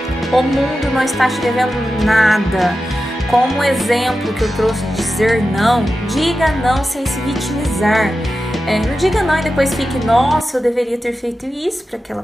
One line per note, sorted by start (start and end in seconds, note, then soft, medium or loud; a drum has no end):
0.00 0.19 E3 medium
0.00 0.20 B3 medium
0.00 0.20 E4 medium
0.00 0.21 G#4 medium
0.00 0.21 B4 medium
0.08 0.49 E2 medium
0.08 0.21 C#5 loud
0.08 kick medium
0.21 0.50 E3 loud
0.21 0.50 B3 loud
0.21 0.51 E4 loud
0.21 0.51 G#4 loud
0.21 0.52 B4 loud
0.21 0.37 C#5 loud
0.21 snare loud
0.21 ride loud
0.37 0.51 A#4 loud
0.51 0.67 C#2 loud
0.51 0.80 E3 medium
0.51 0.80 B3 medium
0.51 0.80 E4 loud
0.51 0.81 G#4 medium
0.51 0.82 B4 medium
0.51 0.67 C#5 medium
0.51 snare soft
0.51 ride medium
0.66 0.99 E4 soft
0.66 0.97 G#4 medium
0.66 0.95 B4 medium
0.66 0.82 C#5 loud
0.81 0.96 B1 loud
0.81 1.10 E3 medium
0.81 1.10 B3 medium
0.81 1.11 E4 medium
0.81 1.11 G#4 medium
0.81 0.96 A#4 loud
0.81 1.11 B4 loud
0.81 kick loud
0.81 ride medium
0.97 1.27 E4 soft
0.97 1.26 G#4 medium
0.97 1.24 B4 medium
0.97 1.12 C#5 medium
1.11 1.40 G#2 loud
1.11 1.40 E3 medium
1.11 1.40 B3 medium
1.11 1.40 E4 medium
1.11 1.41 G#4 medium
1.11 1.41 B4 loud
1.11 1.71 B4 loud
1.11 ride medium
1.25 1.40 E4 soft
1.25 1.40 G#4 medium
1.25 1.41 B4 medium
1.41 1.69 G#2 medium
1.41 1.68 E3 loud
1.41 1.69 B3 loud
1.41 1.69 E4 loud
1.41 1.69 G#4 loud
1.41 1.70 B4 loud
1.41 snare loud
1.41 ride loud
1.70 1.99 C#2 loud
1.70 1.99 E3 medium
1.70 1.99 B3 medium
1.70 2.00 E4 medium
1.70 2.00 G#4 medium
1.70 2.00 B4 medium
1.70 ride medium
1.84 1.98 E4 medium
1.84 1.99 G#4 medium
1.84 1.99 B4 medium
2.00 2.28 E2 loud
2.00 2.28 E3 loud
2.00 2.29 B3 loud
2.00 2.29 E4 loud
2.00 2.30 G#4 loud
2.00 2.30 B4 loud
2.00 kick loud
2.00 ride loud
2.29 2.58 E3 medium
2.29 2.59 B3 medium
2.29 2.59 E4 medium
2.29 2.60 G#4 medium
2.29 2.60 B4 loud
2.29 2.45 G#5 medium
2.29 ride medium
2.46 2.86 E2 medium
2.46 2.60 A#5 loud
2.46 kick medium
2.59 2.88 E3 loud
2.59 2.89 B3 loud
2.59 2.89 E4 loud
2.59 2.90 G#4 loud
2.59 2.90 B4 loud
2.59 2.75 G#5 medium
2.59 snare loud
2.59 ride loud
2.76 2.89 G#5 loud
2.90 3.04 C#2 loud
2.90 3.19 E3 medium
2.90 3.19 B3 loud
2.90 3.20 E4 loud
2.90 3.20 G#4 loud
2.90 3.20 B4 loud
2.90 3.05 A#5 medium
2.90 kick medium
2.90 ride medium
3.03 3.34 E4 soft
3.03 3.33 G#4 soft
3.03 3.31 B4 medium
3.07 3.20 G#5 medium
3.20 3.34 B1 loud
3.20 3.48 E3 medium
3.20 3.48 B3 medium
3.20 3.49 E4 medium
3.20 3.49 G#4 loud
3.20 3.49 B4 loud
3.20 3.78 G#5 loud
3.20 kick loud
3.20 ride loud
3.32 3.63 E4 soft
3.32 3.62 G#4 medium
3.32 3.60 B4 medium
3.49 3.77 F#2 loud
3.49 3.77 E3 medium
3.49 3.78 B3 medium
3.49 3.78 E4 medium
3.49 3.78 G#4 loud
3.49 3.78 B4 loud
3.49 ride medium
3.61 3.77 E4 soft
3.61 3.78 G#4 medium
3.61 3.78 B4 medium
3.79 4.06 G2 medium
3.79 4.06 G3 loud
3.79 4.07 D4 loud
3.79 4.07 G4 loud
3.79 4.07 D5 loud
3.79 snare loud
3.79 ride loud
4.08 4.36 G2 loud
4.08 4.36 G3 medium
4.08 4.36 D4 loud
4.08 4.37 G4 loud
4.08 4.37 D5 loud
4.08 snare medium
4.22 4.39 D4 medium
4.22 4.39 G4 medium
4.22 4.38 D5 medium
4.22 snare loud
4.38 4.94 F#1 loud
4.38 4.96 F#2 loud
4.38 6.73 C#4 medium
4.38 6.74 F#4 medium
4.38 6.74 A#4 medium
4.38 kick loud
4.38 crash loud
4.69 ride medium
4.97 5.83 E1 loud
4.97 5.86 E2 loud
4.97 snare loud
4.97 ride loud
5.29 snare soft
5.29 ride medium
5.58 ride medium
5.87 6.42 A1 loud
5.87 6.46 A2 loud
5.87 kick loud
5.87 ride medium
6.17 snare loud
6.17 ride loud
6.46 6.74 F#1 loud
6.46 6.75 F#2 loud
6.46 kick loud
6.46 ride medium
6.76 9.11 C#4 medium
6.76 9.11 F#4 medium
6.76 9.10 A#4 medium
6.76 kick loud
6.76 ride loud
7.06 7.61 B1 loud
7.06 7.66 B2 loud
7.06 kick loud
7.06 ride medium
7.35 snare loud
7.35 ride loud
7.65 8.20 E2 loud
7.65 8.23 E3 loud
7.65 kick loud
7.65 ride medium
7.95 ride loud
8.24 8.52 B1 loud
8.24 8.53 B2 loud
8.24 kick loud
8.24 ride medium
8.53 8.81 E2 loud
8.53 8.82 E3 loud
8.53 snare loud
8.53 ride loud
8.83 9.11 F#1 loud
8.83 9.12 F#2 loud
8.83 kick loud
8.83 ride medium
9.12 9.68 F#1 loud
9.12 9.72 F#2 loud
9.12 10.41 C#4 medium
9.12 10.41 F#4 medium
9.12 10.41 A#4 medium
9.12 kick loud
9.12 ride loud
9.42 ride medium
9.72 10.41 E1 loud
9.72 10.41 E2 loud
9.72 snare loud
9.72 ride loud
10.01 snare soft
10.01 ride medium
10.31 ride loud